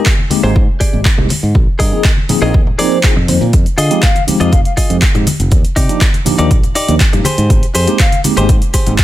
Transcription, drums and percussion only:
0.06 kick, clap
0.19 high conga, maracas
0.30 open hi-hat, high conga, maracas
0.43 maracas
0.56 kick, maracas
0.81 kick, open hi-hat, maracas
0.93 maracas
1.05 kick, clap
1.18 low conga
1.29 open hi-hat, high conga, maracas
1.43 maracas
1.55 kick, maracas
1.79 kick, open hi-hat, maracas
1.92 maracas
2.04 kick, clap
2.17 high conga, maracas
2.29 open hi-hat, high conga, low conga, maracas
2.42 maracas
2.54 kick, maracas
2.67 low conga
2.79 open hi-hat, maracas
2.91 maracas
3.03 kick, clap
3.16 low conga
3.28 open hi-hat, high conga, maracas
3.42 maracas
3.53 kick, closed hi-hat, maracas, shaker
3.66 closed hi-hat, shaker
3.78 open hi-hat, shaker, maracas
3.90 closed hi-hat, maracas, shaker
4.03 kick, clap, closed hi-hat, shaker
4.15 closed hi-hat, high conga, maracas, shaker
4.28 open hi-hat, high conga, shaker, maracas
4.40 closed hi-hat, maracas, shaker
4.52 kick, closed hi-hat, maracas, shaker
4.65 closed hi-hat, shaker
4.77 kick, open hi-hat, maracas, shaker
4.90 closed hi-hat, maracas, shaker
5.02 kick, clap, closed hi-hat, shaker
5.14 closed hi-hat, low conga, shaker
5.27 open hi-hat, high conga, maracas, shaker
5.40 closed hi-hat, maracas, shaker
5.51 kick, closed hi-hat, maracas, shaker
5.65 closed hi-hat, shaker
5.76 kick, open hi-hat, shaker, maracas
5.89 closed hi-hat, maracas, shaker
6.01 kick, clap, closed hi-hat, shaker
6.14 closed hi-hat, high conga, maracas, shaker
6.26 open hi-hat, high conga, low conga, shaker, maracas
6.38 closed hi-hat, maracas, shaker
6.51 kick, closed hi-hat, maracas, shaker
6.63 closed hi-hat, low conga, shaker
6.75 open hi-hat, maracas, shaker
6.88 closed hi-hat, maracas, shaker
7.00 kick, clap, closed hi-hat, shaker
7.13 closed hi-hat, low conga, shaker
7.24 open hi-hat, high conga, maracas, shaker
7.38 closed hi-hat, maracas, shaker
7.50 kick, closed hi-hat, maracas, shaker
7.63 closed hi-hat, shaker
7.75 open hi-hat, maracas, shaker
7.87 closed hi-hat, maracas, shaker
7.99 kick, clap, closed hi-hat, shaker
8.12 closed hi-hat, high conga, maracas, shaker
8.24 open hi-hat, high conga, maracas, shaker
8.37 closed hi-hat, maracas, shaker
8.49 kick, closed hi-hat, shaker, maracas
8.62 closed hi-hat, shaker
8.74 kick, open hi-hat, shaker, maracas
8.86 closed hi-hat, maracas, shaker
8.98 kick, clap, closed hi-hat, maracas, shaker

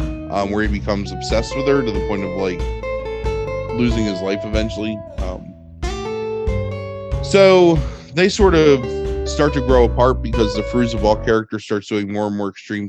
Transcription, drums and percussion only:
0.00 kick
0.65 kick
1.30 kick
1.95 kick
2.59 kick
3.24 kick
3.89 kick
4.54 kick
5.18 kick
5.83 kick
6.47 kick
7.12 kick
7.76 kick
8.40 kick
9.05 kick
9.69 kick
10.33 kick
10.97 kick

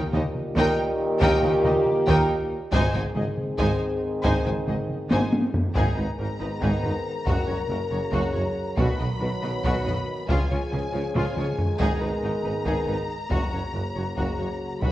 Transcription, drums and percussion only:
0.13 taiko mid
0.35 taiko mid
0.56 taiko
1.21 taiko
1.43 taiko mid
1.65 taiko mid
1.86 taiko mid
2.08 taiko
2.73 taiko
2.94 taiko mid
3.16 taiko mid
3.38 taiko mid
3.59 taiko
4.24 taiko
4.46 taiko mid
4.67 taiko mid
4.89 taiko mid
5.11 taiko high
5.33 taiko high
5.54 taiko low
5.75 taiko
6.62 taiko
6.84 taiko low
7.27 taiko
8.13 taiko
8.34 taiko low
8.77 taiko
9.64 taiko
9.86 taiko low
10.29 taiko
11.15 taiko low-mid
11.37 taiko mid
11.59 taiko low
11.80 taiko
12.66 taiko
13.31 taiko
14.18 taiko
14.82 taiko

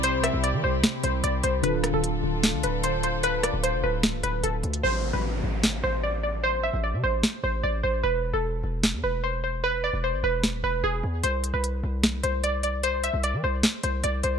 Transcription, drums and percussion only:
0.03 closed hi-hat
0.23 cross-stick, closed hi-hat
0.44 closed hi-hat
0.84 snare, closed hi-hat
1.04 closed hi-hat
1.24 closed hi-hat
1.44 closed hi-hat
1.64 closed hi-hat
1.84 cross-stick, closed hi-hat
2.04 closed hi-hat
2.44 snare, closed hi-hat
2.63 closed hi-hat
2.84 closed hi-hat
3.03 closed hi-hat
3.23 closed hi-hat
3.43 cross-stick, closed hi-hat
3.64 closed hi-hat
4.03 snare, closed hi-hat
4.23 closed hi-hat
4.44 closed hi-hat
4.63 closed hi-hat, open hi-hat
4.74 closed hi-hat
5.63 snare
7.23 snare
8.83 snare
10.44 snare
11.24 closed hi-hat
11.44 closed hi-hat
11.64 closed hi-hat
12.04 snare, closed hi-hat
12.24 closed hi-hat
12.44 closed hi-hat
12.63 closed hi-hat
12.83 closed hi-hat
13.04 closed hi-hat
13.24 closed hi-hat
13.63 snare, closed hi-hat
13.83 closed hi-hat
14.04 closed hi-hat
14.23 closed hi-hat

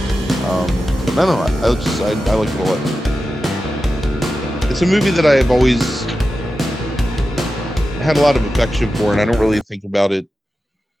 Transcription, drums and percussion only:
0.10 kick, open hi-hat
0.30 snare, open hi-hat
0.49 open hi-hat
0.69 kick, open hi-hat
0.88 kick, open hi-hat
0.98 snare
1.07 snare, open hi-hat
1.27 open hi-hat
1.47 kick, open hi-hat
1.67 kick, open hi-hat
1.86 snare, open hi-hat
2.07 open hi-hat
2.26 kick, snare
2.46 snare
2.65 snare
2.85 snare
3.05 kick, crash
3.44 snare, crash
3.84 kick, crash
4.03 kick
4.22 snare, crash
4.61 kick, crash
5.01 snare, crash
5.41 kick, crash
5.61 kick
5.81 snare, crash
6.20 kick, crash
6.59 snare, crash
6.99 kick, crash
7.18 kick
7.38 snare, crash
7.77 kick, crash
8.15 snare, crash
8.36 kick
8.55 kick, crash
8.75 kick
8.95 snare
9.14 floor tom
9.33 kick, open hi-hat
9.53 open hi-hat

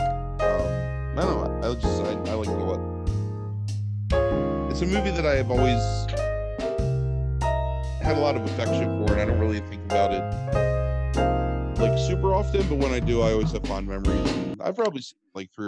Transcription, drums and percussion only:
0.39 open hi-hat
0.59 kick, open hi-hat
1.21 closed hi-hat
1.62 open hi-hat
1.83 kick, open hi-hat
2.03 snare
2.24 snare
2.44 closed hi-hat
3.07 kick, open hi-hat
3.68 closed hi-hat
4.10 kick, ride
4.92 closed hi-hat
5.34 open hi-hat
5.55 kick, open hi-hat
6.17 closed hi-hat
6.58 snare
6.78 kick, open hi-hat
7.41 closed hi-hat
7.83 open hi-hat
8.04 kick, open hi-hat
8.46 snare
8.66 closed hi-hat
9.07 kick, ride
9.90 closed hi-hat
10.32 open hi-hat
10.52 kick, open hi-hat
11.14 closed hi-hat
11.76 kick, open hi-hat
12.59 snare
12.80 snare
13.02 mid tom
13.22 mid tom
13.43 mid tom
13.64 snare
14.05 kick, crash
14.25 snare

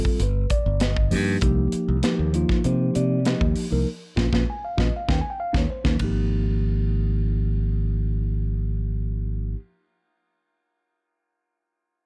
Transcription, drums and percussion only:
0.05 kick
0.20 closed hi-hat
0.50 kick, closed hi-hat
0.80 snare, closed hi-hat
0.96 kick
1.11 open hi-hat
1.41 kick, closed hi-hat
1.72 closed hi-hat
2.03 snare, closed hi-hat
2.34 closed hi-hat
2.49 kick, snare
2.64 closed hi-hat
2.95 closed hi-hat
3.25 snare, closed hi-hat
3.41 kick
3.56 open hi-hat
4.17 kick, snare
4.33 kick, snare
4.78 kick, snare
5.09 kick, snare
5.54 kick, snare
5.85 kick, snare
5.99 kick, ride

